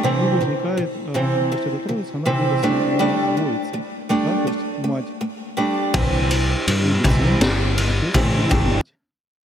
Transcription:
<<
  \new Staff \with { instrumentName = "Steel-string acoustic guitar" } { \clef bass \time 4/4 \key c \lydian \tempo 4 = 82 <c e c'>8 <c e>8 <c e>8 <c e c'>8 <c e>8 <c e>8 <c e c'>8 <g a d'>8 | <g a d'>8 <g a>8 <g a>8 <g a d'>8 <g a>8 <g a>8 <g a>8 <g a d'>8 | <c e c'>8 <c e>8 <c e>8 <c e c'>8 r8 <c e>8 <c e c'>8 <g a d'>8 | }
  \new Staff \with { instrumentName = "Picked electric bass" } { \clef bass \time 4/4 \key c \lydian r1 | r1 | c,4 g,8 c,8 g,,4 a,8 g,,8 | }
  \new DrumStaff \with { instrumentName = "Drums" } \drummode { \time 4/4 r4 r4 r4 r4 | r4 r4 r4 r4 | <bd cymr>8 cymr8 cymr8 <bd cymr>8 <cymr sn>8 cymr8 <bd cymr>8 <bd cymr>8 | }
>>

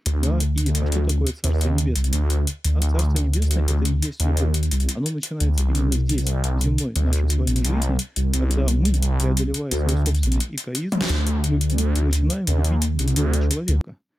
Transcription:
<<
  \new Staff \with { instrumentName = "Detuned saw bass" } { \clef bass \time 4/4 \key c \dorian \tempo 4 = 174 d,2~ d,8 d,4 r8 | ees,4. c,8 d,4 r8 d,8 | d,2~ d,8 d,4 r8 | ees,4. c,8 r4. d,8 |
c,2~ c,8 c,4 r8 | d,4. bes,,8 c,4 r8 c,8 | c,2~ c,8 c,4 r8 | d,4. bes,,8 r2 |
d,2~ d,8 d,4 r8 | ees,4. c,8 d,4 r8 d,8 | }
  \new DrumStaff \with { instrumentName = "Drums" } \drummode { \time 4/4 hh8 hh8 hh8 hh16 hh16 hh8 hh8 hh8 hh8 | hh8 hh8 hh8 hh16 hh16 hh8 hh8 hh8 hh8 | hh8 hh8 hh8 hh16 hh16 hh8 hh8 hh8 hh8 | hh8 hh8 hh16 hh16 hh16 hh16 hh8 hh8 hh8 hh8 |
hh8 hh8 hh8 hh16 hh16 hh8 hh8 hh8 hh8 | hh8 hh8 hh8 hh16 hh16 hh8 hh8 hh8 hh8 | hh8 hh8 hh8 hh16 hh16 hh8 hh8 hh8 hh8 | hh8 hh8 hh16 hh16 hh16 hh16 hh8 hh8 hh8 <hh tommh>16 <hh sn>16 |
hh8 hh8 hh8 hh16 hh16 hh8 hh8 hh8 hh8 | hh8 hh8 hh8 hh16 hh16 hh8 hh8 hh8 hh8 | }
>>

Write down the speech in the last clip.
Да? И, а что такое Царствие Небесное? Да, Царство Небесное– это и есть любовь. Оно начинается именно здесь, в земной нашей с вами жизни, когда мы, преодолевая свой собственный эгоизм, лю- начинаем любить другого человека,